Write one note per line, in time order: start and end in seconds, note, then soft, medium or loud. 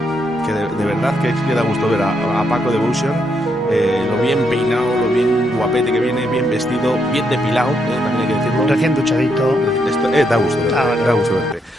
0.00 0.50 D#3 medium
0.00 0.50 G3 medium
0.00 0.50 A#3 medium
0.00 0.50 G4 medium
0.00 0.49 A#4 medium
0.52 3.42 C#3 medium
0.52 3.42 E3 medium
0.52 3.42 G#3 medium
0.52 3.42 E4 medium
0.52 3.42 G#4 medium
3.45 6.35 A#2 medium
3.45 11.52 D#3 medium
3.45 6.35 F#3 medium
3.45 11.52 D#4 medium
3.45 6.35 F#4 medium
3.45 4.14 A#4 loud
4.18 4.57 A#4 loud
4.55 4.91 F#4 medium
4.92 6.03 F#4 loud
6.01 6.74 B4 loud
6.38 9.28 B2 medium
6.38 9.28 G#3 medium
6.38 9.27 G#4 medium
8.57 9.27 D#4 medium
9.30 11.52 A#2 medium
9.30 11.52 A#3 medium
9.30 9.64 G4 loud
9.30 11.52 G5 medium
9.67 10.42 G4 loud
10.41 10.78 G#4 loud
10.77 11.52 A#4 loud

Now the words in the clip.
que de, de verdad que es que da gusto ver a, a Paco Devotion, eh, lo bien peinado, lo bien guapete que viene, bien vestido, bien depilado, eh, también hay que decirlo. Recién duchadito. Esto, eh, da gusto verte, Ah, vale. da gusto verte.